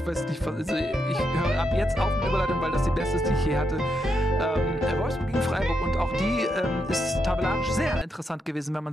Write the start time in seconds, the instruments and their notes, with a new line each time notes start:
Already playing: upright bass D2, clean electric guitar C5
0.15 upright bass C3, grand piano D4 E4 C5
0.40 upright bass A2, grand piano D4 E4 C5
0.67 grand piano D4 E4 C5, clean electric guitar E5, muted upright bass stroke
0.80 upright bass A#2
0.92 upright bass C3, grand piano D4 E4 C5, clean electric guitar D5
1.19 upright bass F1, grand piano C4 F4 A4 C5, clean electric guitar C5
1.45 upright bass G1, grand piano C4 F4 A4 C5, clean electric guitar E5
1.71 upright bass F1, grand piano C4 F4 A4 C5
1.96 upright bass G1, grand piano C4 F4 A4 C5, clean electric guitar D5
2.22 upright bass F1, grand piano C4 F4 A4 C5, clean electric guitar C5
2.48 upright bass E1, grand piano C4 F4 A4 C5
2.73 upright bass F1, grand piano C4 F4 A4 D5
2.99 upright bass G1, grand piano C4 F4 A4 D5, clean electric guitar A4
3.24 upright bass F1, grand piano C4 F4 A4 C5
3.51 upright bass G1, grand piano C4 F4 A4 C5
3.77 upright bass F1, grand piano C4 F4 A4 C5, clean electric guitar C5
4.04 upright bass G1, grand piano C4 F4 A4 C5, clean electric guitar A4
4.30 grand piano C4 F4 A4 C5
4.56 upright bass F1, grand piano C4 F4 A4 C5
4.69 upright bass E1
4.81 upright bass F1, grand piano C4 F4 A4 C5
5.07 grand piano C4 F4 A4 C5
5.21 upright bass G1
5.33 upright bass E1, grand piano C4 E4 A4 C5
5.59 upright bass F1, grand piano C4 E4 A4 C5, clean electric guitar C5
5.86 upright bass E1, grand piano C4 E4 A4 C5
6.12 upright bass F1, grand piano C4 E4 A4 C5, clean electric guitar D5
6.37 grand piano C4 E4 A4 C5
6.50 muted upright bass stroke
6.63 upright bass E1, grand piano C4 E4 A4 C5
6.89 upright bass G1, grand piano C4 E4 A4 C5
6.93 clean electric guitar E5
7.15 upright bass F1, grand piano C4 E4 A4 D5
7.41 upright bass E1, grand piano C4 E4 A4 C5, clean electric guitar C5
7.67 upright bass F1, grand piano C4 E4 A4 C5
7.86 clean electric guitar D#5
7.92 upright bass E1, grand piano C4 E4 A4 D5, clean electric guitar E5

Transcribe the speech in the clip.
Ich weiß nicht, was, also ich höre ab jetzt auf mit Überleitung, weil das die beste ist, die ich je hatte. Ähm, Wolfsburg gegen Freiburg und auch die ähm, ist tabellarisch sehr interessant gewesen, wenn man